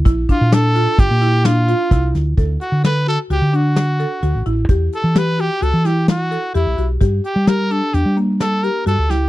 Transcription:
<<
  \new Staff \with { instrumentName = "Trumpet" } { \time 5/4 \key d \major \tempo 4 = 130 r8 f'8 a'4 g'4 f'4. r8 | r8 fis'8 b'8 a'8 g'8 fis'2 r8 | r8 a'8 b'8 g'8 a'8 g'8 fis'4 e'8. r16 | r8 g'8 bes'8 a'8 g'8 r8 a'8 bes'8 a'8 g'8 | }
  \new Staff \with { instrumentName = "Marimba" } { \time 5/4 \key d \major e'8 d'8 d'8 f'4 e'8 d'8 f'8 e'4 | a'4 a'8 fis'8 fis'8 d'4 a'8 fis'8 e'8 | g'4 g'8 fis'8 fis'8 e'4 a'8 g'8 fis'8 | g'4 g'8 d'8 d'8 bes4 g'8 fis'8 e'8 | }
  \new Staff \with { instrumentName = "Fingered electric bass" } { \clef bass \time 5/4 \key d \major bes,,8 r16 bes,4~ bes,16 g,,16 bes,4.~ bes,16 c,8 d,8 | d,8 r16 d4~ d16 cis,16 d4.~ d16 d,16 a,,16 a,,8 | e,8 r16 e4~ e16 cis,16 e4.~ e16 e,16 b,,16 b,,8 | g,8 r16 g4~ g16 e,16 g4.~ g16 g,16 d,16 cis,8 | }
  \new DrumStaff \with { instrumentName = "Drums" } \drummode { \time 5/4 <hh bd>8 <hh bd>8 <hh sn>8 hh8 <hh bd>8 hh8 <hh sn>8 hh8 <hh bd sn>8 <hh sn>8 | <hh bd>8 hh8 <hh sn>8 hh8 hh8 hh8 <hh sn>8 hh8 hh8 hh8 | <hh bd>8 hh8 <hh sn>8 hh8 hh8 <hh sn>8 <hh sn>8 hh8 hh8 hh8 | <hh bd>8 hh8 <hh sn>8 hh8 hh8 hh8 <hh sn>8 hh8 hh8 <hh sn>8 | }
>>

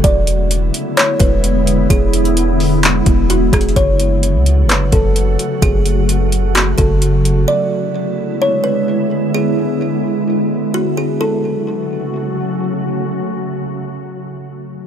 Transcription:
<<
  \new Staff \with { instrumentName = "Kalimba" } { \time 4/4 \key fis \minor \tempo 4 = 129 d''2 cis''8 b'8 r4 | gis'2. fis'8 gis'8 | cis''2 b'8 a'8 r4 | gis'2 fis'8 a'8 r4 |
d''2 cis''8 b'8 r4 | gis'2. fis'8 gis'8 | a'2. r4 | r1 | }
  \new Staff \with { instrumentName = "Ambient pad" } { \clef bass \time 4/4 \key fis \minor <d gis b e'>1~ | <d gis b e'>1 | <cis fis a fis'>1~ | <cis fis a fis'>1 |
<d gis b e'>1~ | <d gis b e'>1 | <cis fis a fis'>1~ | <cis fis a fis'>1 | }
  \new Staff \with { instrumentName = "808-style bass" } { \clef bass \time 4/4 \key fis \minor e,,4. r4 e,,4. | e,,2~ e,,8 e,,4 e,,8 | fis,,4~ fis,,16 cis,8~ cis,32 fis,,8~ fis,,32 fis,,4 r8 | fis,,2~ fis,,8 fis,,4. |
r1 | r1 | r1 | r1 | }
  \new DrumStaff \with { instrumentName = "Drums" } \drummode { \time 4/4 <hh bd>8 hh8 hh8 hh8 <hc hh>8 <hh bd>8 hh8 hh8 | <hh bd>8 hh16 hh16 hh8 hho8 <hc hh>8 <hh bd>8 \tuplet 3/2 { hh16 r16 r16 <hh bd ss>16 hh16 hh16 } | <hh bd>8 hh8 hh8 hh8 <hc hh>8 <hh bd>8 hh8 hh8 | <hh bd>8 hh8 hh8 hh8 <hc hh>8 <hh bd>8 hh8 hh8 |
r4 r4 r4 r4 | r4 r4 r4 r4 | r4 r4 r4 r4 | r4 r4 r4 r4 | }
>>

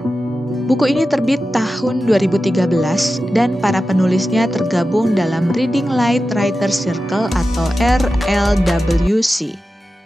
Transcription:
<<
  \new Staff \with { instrumentName = "String section" } { \time 4/4 \key b \minor \tempo 4 = 132 << { <b, b d''>1~ | <b, b d''>1~ | <b, b d''>1~ | <b, b d''>1 |
<b fis' d''>1 | } \\ { b'1 | b'1 | b'1 | b'1 |
b'1 | } >> }
  \new Staff \with { instrumentName = "Harp" } { \time 4/4 \key b \minor b2 d''2 | b2 d''2 | b2 d''2 | b2 d''2 |
b2 d''2 | }
  \new Staff \with { instrumentName = "Grand piano" } { \clef bass \time 4/4 \key b \minor b,8 d8 fis8 b8 cis4 fis4 | b,8 d8 fis8 b8 cis4 fis4 | b,8 d8 fis8 b8 cis4 fis4 | b,8 d8 fis8 b8 cis4 fis4 |
r1 | }
  \new Staff \with { instrumentName = "808-style bass" } { \clef bass \time 4/4 \key b \minor r1 | r1 | r1 | r1 |
b,,4~ b,,16 b,,8 b,,8. b,,4 b,,8 | }
  \new DrumStaff \with { instrumentName = "Drums" } \drummode { \time 4/4 hh16 hh16 hh16 hh16 hh16 hh16 hh8 hh16 hh16 hh16 hh16 hh16 hh16 hh8 | hh16 hh16 hh16 hh16 hh16 hh16 hh8 hh16 hh16 hh16 hh16 hh16 hh16 hh8 | hh16 hh16 hh16 hh16 hh16 hh16 hh8 hh16 hh16 hh16 hh16 hh16 hh16 hh8 | r4 r4 r4 r4 |
<cymc hh bd>16 hh16 hh16 hh16 hh16 <hh bd>16 hh16 bd16 <hc hh>16 hh16 <hh bd>16 hh16 <hc hh>16 hh16 <hh bd>8 | }
>>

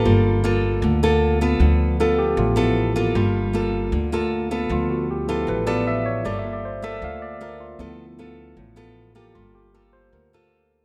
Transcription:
<<
  \new Staff \with { instrumentName = "Nylon-string guitar" } { \time 4/4 \key g \dorian \tempo 4 = 155 << { <bes f' a'>4 <bes f' a'>4. <bes f' a'>4 <b f' a'>8~ | <b f' a'>4 <b f' a'>4. <b f' a'>4 <bes f' a'>8~ | <bes f' a'>4 <bes f' a'>4. <bes f' a'>4 <b f' a'>8~ | <b f' a'>4 r8 <b f' a'>4 <b f' a'>4. |
<bes f' a'>4. <bes f' a'>4. <bes f' a'>8 r8 | <b f' a'>8 r8 <b f' a'>4 r8 <b f' a'>4 <bes f' a'>8~ | <bes f' a'>4 <bes f' a'>4. <bes f' a'>4. | } \\ { g2 d2 | d2 a,2 | g2 d2 | d2 a,2 |
g2 d2 | d2 a,2 | g2 d2 | } >> }
  \new Staff \with { instrumentName = "Tine electric piano" } { \time 4/4 \key g \dorian r1 | r4 a'8 g'8 f'4 r4 | r1 | f'8 fis'8 g'8 a'8 b'8 d''8 e''8 cis''8 |
\tuplet 3/2 { d''8 e''8 d''8 } c''8 e''8 f''8 d''8 bes'8 f'8~ | f'2 r4. g'8 | r8 g'8 a'8 c''8 bes'8 r4. | }
  \new Staff \with { instrumentName = "Tine electric piano" } { \time 4/4 \key g \dorian <bes f'>4. r2 r8 | <f b>4. r4 <f b e'>8 r4 | <bes f'>8 r2 <a bes f'>8 r4 | <f b>4. <f b e'>8 r2 |
r8 <bes f'>4. <a bes f'>8 r4. | <f b e'>8 r2. r8 | <bes f'>4. r2 r8 | }
  \new Staff \with { instrumentName = "Upright bass" } { \clef bass \time 4/4 \key g \dorian g,,2 d,2 | d,2 a,,2 | g,,2 d,2 | d,2 a,,2 |
g,,2 d,2 | d,2 a,,2 | g,,2 d,2 | }
>>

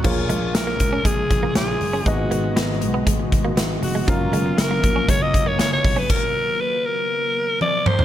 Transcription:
<<
  \new Staff \with { instrumentName = "Alto saxophone" } { \time 4/4 \key bes \phrygian \tempo 4 = 119 f'4 bes'4 aes'4 aes'4 | ges'4 r2 r8 ges'8 | f'4 bes'4 des''16 ees''8 des''16 des''16 des''8 ces''16 | bes'4 ces''8 bes'4. d''8 c''8 | }
  \new Staff \with { instrumentName = "Grand piano" } { \time 4/4 \key bes \phrygian <bes f' aes' des''>1 | <ces' ges' aes' ees''>1 | <ges des' bes' f''>2.~ <ges des' bes' f''>8 r8 | r1 | }
  \new Staff \with { instrumentName = "Grand piano" } { \clef bass \time 4/4 \key bes \phrygian bes,4. r2 r8 | aes,4. r2 r8 | r1 | r1 | }
  \new Staff \with { instrumentName = "Clean electric guitar" } { \time 4/4 \key bes \phrygian f16 r16 aes16 r8 bes16 r16 des'16 aes16 r8 bes16 des'16 r8 des'16 | aes16 r16 bes16 r16 ces'16 r8 ces'16 aes16 r8 bes16 ces'16 r8 aes16 | f16 r16 aes16 r8 bes16 r16 des'16 aes16 r8 bes16 des'16 r8 des'16 | r1 | }
  \new Staff \with { instrumentName = "Ambient pad" } { \time 4/4 \key bes \phrygian <des aes bes f'>1 | <ees aes ces' ges'>1 | <des ges bes f'>2.~ <des ges bes f'>8 r8 | r1 | }
  \new Staff \with { instrumentName = "Slap bass" } { \clef bass \time 4/4 \key bes \phrygian bes,,8 bes,,8 bes,,8 des,8 bes,,8 bes,,8 bes,,8 ges,,8 | aes,,8 aes,,8 aes,,8 ces,8 aes,,8 aes,,8 aes,,8 f,,8 | ges,,8 ges,,8 ges,,8 bes,,8 ges,,8 ges,,8 ges,,8 ces,8 | r1 | }
  \new DrumStaff \with { instrumentName = "Drums" } \drummode { \time 4/4 <cymc bd>8 hh8 <hh sn>8 <hh bd>8 <hh bd>8 <hh bd>8 <hh sn>8 hho8 | <hh bd>8 hh8 <hh sn>8 hh8 <hh bd>8 <hh bd>8 <hh sn>8 hho8 | <hh bd>8 hh8 <hh sn>8 <hh bd>8 <hh bd>8 <hh bd>8 <hh sn>8 <hho bd>8 | <cymc bd>4 r4 r4 tommh8 toml16 tomfh16 | }
>>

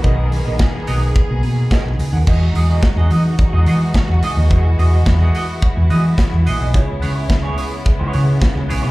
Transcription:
<<
  \new Staff \with { instrumentName = "Clean electric guitar" } { \time 4/4 \key e \lydian \tempo 4 = 107 <b fis' ais' dis''>8 r16 <b fis' ais' dis''>16 r8 <b fis' ais' dis''>16 r4 r16 <b fis' ais' dis''>16 r8 <b fis' ais' fis''>16 | <b fis' gis' dis''>16 r16 <b fis' gis' dis''>16 <b fis' gis' dis''>16 r16 <b fis' gis' dis''>16 <b fis' gis' dis''>16 r8 <b fis' gis' dis''>16 <b fis' gis' dis''>16 r8. <b fis' gis' dis''>16 <b fis' gis' dis''>16 | <b fis' gis' dis''>16 r16 <b fis' gis' dis''>16 <b fis' gis' dis''>16 r16 <b fis' gis' dis''>16 <b fis' gis' dis''>16 r8. <b fis' gis' dis''>16 r8. <b fis' gis' dis''>16 <b fis' gis' dis''>16 | <b e' gis' cis''>16 r16 <b e' gis' cis''>16 <b e' gis' cis''>16 r16 <b e' gis' cis''>16 <b e' gis' cis''>16 r8 <b e' gis' cis''>16 <b e' gis' cis''>16 r8. <b e' gis' cis''>16 <b e' gis' cis''>16 | }
  \new Staff \with { instrumentName = "String section" } { \time 4/4 \key e \lydian << { <dis ais gis'>1 | <e gis fis'>1~ | <e gis fis'>1 | <cis gis>1 | } \\ { b1 | dis'1 | e'1 | b1 | } >> }
  \new Staff \with { instrumentName = "Fingered electric bass" } { \clef bass \time 4/4 \key e \lydian b,,8. ais,,16 r8 b,,8 r16 b,,16 b,8 r16 b,,16 cis,16 dis,16 | e,8 e,8 r16 e,16 e8 r16 e,16 e8 r16 e,16 cis,16 dis,16 | e,8 e,8 e,8 r8. e,16 e8 r16 e,16 ais,,16 b,,16 | cis,8 cis,8 cis,8 r8. cis,16 cis8 r16 cis,16 ais,,16 b,,16 | }
  \new DrumStaff \with { instrumentName = "Drums" } \drummode { \time 4/4 <hh bd>8 hho8 <hh bd sn>8 hho8 <hh bd>8 hho8 <hh bd sn>8 hho8 | <cymc bd>8 hho8 <hh bd sn>8 hho8 <hh bd>8 hho8 <hh bd sn>8 hho8 | <hh bd>8 hho8 <hh bd sn>8 hho8 <hh bd>8 hho8 <hh bd sn>8 hho8 | <hh bd>8 hho8 <hh bd sn>8 hho8 <hh bd>8 hho8 <hh bd sn>8 hho8 | }
>>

